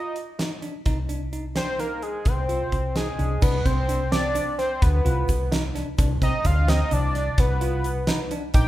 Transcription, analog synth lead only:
0, 0, Header, 1, 2, 480
1, 0, Start_track
1, 0, Key_signature, -3, "minor"
1, 0, Tempo, 465839
1, 886, Time_signature, 11, 3, 24, 8
1, 8940, End_track
2, 0, Start_track
2, 0, Title_t, "Analog synth lead"
2, 0, Program_c, 0, 81
2, 0, Note_on_c, 0, 75, 100
2, 0, Note_on_c, 0, 82, 100
2, 162, Note_off_c, 0, 75, 0
2, 162, Note_off_c, 0, 82, 0
2, 1611, Note_on_c, 0, 72, 103
2, 1611, Note_on_c, 0, 79, 103
2, 1851, Note_on_c, 0, 70, 91
2, 1851, Note_on_c, 0, 77, 91
2, 1867, Note_off_c, 0, 72, 0
2, 1867, Note_off_c, 0, 79, 0
2, 2087, Note_on_c, 0, 68, 80
2, 2087, Note_on_c, 0, 75, 80
2, 2103, Note_off_c, 0, 70, 0
2, 2103, Note_off_c, 0, 77, 0
2, 2338, Note_on_c, 0, 72, 94
2, 2338, Note_on_c, 0, 79, 94
2, 2354, Note_off_c, 0, 68, 0
2, 2354, Note_off_c, 0, 75, 0
2, 3050, Note_off_c, 0, 72, 0
2, 3050, Note_off_c, 0, 79, 0
2, 3056, Note_on_c, 0, 68, 85
2, 3056, Note_on_c, 0, 75, 85
2, 3527, Note_on_c, 0, 71, 89
2, 3527, Note_on_c, 0, 78, 89
2, 3542, Note_off_c, 0, 68, 0
2, 3542, Note_off_c, 0, 75, 0
2, 3764, Note_on_c, 0, 72, 102
2, 3764, Note_on_c, 0, 79, 102
2, 3779, Note_off_c, 0, 71, 0
2, 3779, Note_off_c, 0, 78, 0
2, 4238, Note_off_c, 0, 72, 0
2, 4238, Note_off_c, 0, 79, 0
2, 4244, Note_on_c, 0, 74, 105
2, 4244, Note_on_c, 0, 81, 105
2, 4692, Note_off_c, 0, 74, 0
2, 4692, Note_off_c, 0, 81, 0
2, 4724, Note_on_c, 0, 72, 91
2, 4724, Note_on_c, 0, 79, 91
2, 4963, Note_on_c, 0, 71, 87
2, 4963, Note_on_c, 0, 78, 87
2, 4979, Note_off_c, 0, 72, 0
2, 4979, Note_off_c, 0, 79, 0
2, 5684, Note_off_c, 0, 71, 0
2, 5684, Note_off_c, 0, 78, 0
2, 6419, Note_on_c, 0, 75, 99
2, 6419, Note_on_c, 0, 82, 99
2, 6657, Note_on_c, 0, 77, 92
2, 6657, Note_on_c, 0, 84, 92
2, 6673, Note_off_c, 0, 75, 0
2, 6673, Note_off_c, 0, 82, 0
2, 6893, Note_on_c, 0, 75, 100
2, 6893, Note_on_c, 0, 82, 100
2, 6908, Note_off_c, 0, 77, 0
2, 6908, Note_off_c, 0, 84, 0
2, 7140, Note_on_c, 0, 74, 93
2, 7140, Note_on_c, 0, 81, 93
2, 7155, Note_off_c, 0, 75, 0
2, 7155, Note_off_c, 0, 82, 0
2, 7617, Note_on_c, 0, 71, 84
2, 7617, Note_on_c, 0, 78, 84
2, 7632, Note_off_c, 0, 74, 0
2, 7632, Note_off_c, 0, 81, 0
2, 8570, Note_off_c, 0, 71, 0
2, 8570, Note_off_c, 0, 78, 0
2, 8801, Note_on_c, 0, 79, 93
2, 8801, Note_on_c, 0, 86, 93
2, 8940, Note_off_c, 0, 79, 0
2, 8940, Note_off_c, 0, 86, 0
2, 8940, End_track
0, 0, End_of_file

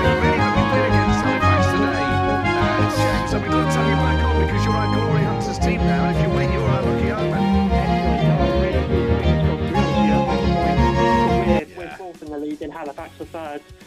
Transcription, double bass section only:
0, 0, Header, 1, 2, 480
1, 0, Start_track
1, 0, Tempo, 342857
1, 542, Time_signature, 6, 3, 24, 8
1, 4859, Tempo, 355661
1, 8219, Tempo, 344234
1, 16075, End_track
2, 0, Start_track
2, 0, Title_t, "Double bass section"
2, 0, Program_c, 0, 48
2, 64, Note_on_c, 0, 39, 54
2, 160, Note_off_c, 0, 39, 0
2, 310, Note_on_c, 0, 39, 48
2, 404, Note_off_c, 0, 39, 0
2, 548, Note_on_c, 0, 32, 64
2, 642, Note_off_c, 0, 32, 0
2, 794, Note_on_c, 0, 32, 53
2, 886, Note_off_c, 0, 32, 0
2, 1031, Note_on_c, 0, 32, 45
2, 1123, Note_off_c, 0, 32, 0
2, 1269, Note_on_c, 0, 32, 63
2, 1362, Note_off_c, 0, 32, 0
2, 1512, Note_on_c, 0, 32, 47
2, 1604, Note_off_c, 0, 32, 0
2, 1733, Note_on_c, 0, 32, 42
2, 1828, Note_off_c, 0, 32, 0
2, 1982, Note_on_c, 0, 30, 67
2, 2076, Note_off_c, 0, 30, 0
2, 2220, Note_on_c, 0, 30, 50
2, 2313, Note_off_c, 0, 30, 0
2, 2452, Note_on_c, 0, 30, 42
2, 2547, Note_off_c, 0, 30, 0
2, 2694, Note_on_c, 0, 30, 64
2, 2789, Note_off_c, 0, 30, 0
2, 2944, Note_on_c, 0, 30, 43
2, 3037, Note_off_c, 0, 30, 0
2, 3166, Note_on_c, 0, 30, 41
2, 3263, Note_off_c, 0, 30, 0
2, 3406, Note_on_c, 0, 32, 60
2, 3503, Note_off_c, 0, 32, 0
2, 3655, Note_on_c, 0, 32, 47
2, 3751, Note_off_c, 0, 32, 0
2, 3892, Note_on_c, 0, 32, 34
2, 3989, Note_off_c, 0, 32, 0
2, 4128, Note_on_c, 0, 32, 54
2, 4226, Note_off_c, 0, 32, 0
2, 4381, Note_on_c, 0, 32, 45
2, 4476, Note_off_c, 0, 32, 0
2, 4619, Note_on_c, 0, 32, 39
2, 4716, Note_off_c, 0, 32, 0
2, 4857, Note_on_c, 0, 39, 45
2, 6233, Note_off_c, 0, 39, 0
2, 6295, Note_on_c, 0, 32, 39
2, 7509, Note_off_c, 0, 32, 0
2, 7739, Note_on_c, 0, 37, 47
2, 7834, Note_off_c, 0, 37, 0
2, 7978, Note_on_c, 0, 37, 41
2, 8073, Note_off_c, 0, 37, 0
2, 8216, Note_on_c, 0, 37, 40
2, 8313, Note_off_c, 0, 37, 0
2, 8461, Note_on_c, 0, 37, 39
2, 8557, Note_off_c, 0, 37, 0
2, 8713, Note_on_c, 0, 37, 43
2, 8807, Note_off_c, 0, 37, 0
2, 8940, Note_on_c, 0, 37, 40
2, 9036, Note_off_c, 0, 37, 0
2, 9191, Note_on_c, 0, 39, 49
2, 9285, Note_off_c, 0, 39, 0
2, 9425, Note_on_c, 0, 39, 40
2, 9521, Note_off_c, 0, 39, 0
2, 9668, Note_on_c, 0, 39, 39
2, 9764, Note_off_c, 0, 39, 0
2, 9910, Note_on_c, 0, 39, 46
2, 10005, Note_off_c, 0, 39, 0
2, 10152, Note_on_c, 0, 39, 44
2, 10248, Note_off_c, 0, 39, 0
2, 10404, Note_on_c, 0, 39, 42
2, 10497, Note_off_c, 0, 39, 0
2, 10647, Note_on_c, 0, 37, 49
2, 10739, Note_off_c, 0, 37, 0
2, 10880, Note_on_c, 0, 37, 41
2, 10974, Note_off_c, 0, 37, 0
2, 11130, Note_on_c, 0, 37, 39
2, 11222, Note_off_c, 0, 37, 0
2, 11363, Note_on_c, 0, 37, 52
2, 11456, Note_off_c, 0, 37, 0
2, 11610, Note_on_c, 0, 37, 48
2, 11701, Note_off_c, 0, 37, 0
2, 11833, Note_on_c, 0, 37, 44
2, 11928, Note_off_c, 0, 37, 0
2, 12078, Note_on_c, 0, 39, 48
2, 12171, Note_off_c, 0, 39, 0
2, 12321, Note_on_c, 0, 39, 52
2, 12413, Note_off_c, 0, 39, 0
2, 12565, Note_on_c, 0, 39, 43
2, 12656, Note_off_c, 0, 39, 0
2, 12793, Note_on_c, 0, 39, 55
2, 12886, Note_off_c, 0, 39, 0
2, 13032, Note_on_c, 0, 39, 54
2, 13125, Note_off_c, 0, 39, 0
2, 13278, Note_on_c, 0, 39, 50
2, 13369, Note_off_c, 0, 39, 0
2, 13518, Note_on_c, 0, 37, 59
2, 13609, Note_off_c, 0, 37, 0
2, 13751, Note_on_c, 0, 37, 58
2, 13843, Note_off_c, 0, 37, 0
2, 13992, Note_on_c, 0, 37, 47
2, 14084, Note_off_c, 0, 37, 0
2, 14224, Note_on_c, 0, 37, 62
2, 14317, Note_off_c, 0, 37, 0
2, 14466, Note_on_c, 0, 37, 53
2, 14558, Note_off_c, 0, 37, 0
2, 14697, Note_on_c, 0, 37, 54
2, 14791, Note_off_c, 0, 37, 0
2, 14933, Note_on_c, 0, 37, 64
2, 15028, Note_off_c, 0, 37, 0
2, 15175, Note_on_c, 0, 37, 58
2, 15270, Note_off_c, 0, 37, 0
2, 15409, Note_on_c, 0, 37, 54
2, 15506, Note_off_c, 0, 37, 0
2, 15662, Note_on_c, 0, 37, 64
2, 15757, Note_off_c, 0, 37, 0
2, 15898, Note_on_c, 0, 37, 54
2, 15994, Note_off_c, 0, 37, 0
2, 16075, End_track
0, 0, End_of_file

